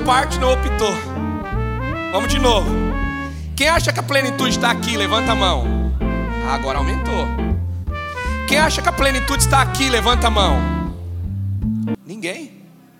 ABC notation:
X:1
M:4/4
L:1/8
Q:"Swing" 1/4=161
K:F
V:1 name="Muted trumpet"
_E F G _A =A C E G | A c e _d =d F A _d- | _d z4 z d c- | c A d c2 z3 |
c B2 G c B2 z | z2 d =B c E G c | ^c B A _G =G2 ^E =E- | E2 z6 |]
V:2 name="Trombone"
_E, F, G, _A, =A, C, E, G, | A, C E _D =D F, A, _D- | _D z4 z D C- | C A, D C2 z3 |
C B,2 G, C B,2 z | z8 | z8 | z8 |]
V:3 name="Hollow-body jazz guitar"
z6 [_E,A,D] z | z6 [F,A,D] z | z6 z [F,A,EG]- | [F,A,EG]2 z4 [F,A,EG] z |
[F,A,EG] z6 [F,A,EG] | z4 z [F,A,EG] z2 | z6 z [D,^E,^B,=E]- | [D,^E,^B,=E]2 z4 z [_E,_B,D] |]
V:4 name="Upright bass" clef=bass
C,,4 F,,3 z | B,,,2 F,,2 F,,,4 | _E,,3 D,, B,,4 | F,,4 C,,4 |
A,,,4 C,,4 | F,,2 E,,2 D,,2 C,,2 | A,,,2 =B,,,2 ^B,,,2 ^C,,2 | D,,2 F,,2 G,,2 A,,2 |]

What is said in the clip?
parte não optou. Vamos de novo. Quem acha que a plenitude está aqui, levanta a mão. Ah, agora aumentou. Quem acha que a plenitude está aqui, levanta a mão. Ninguém.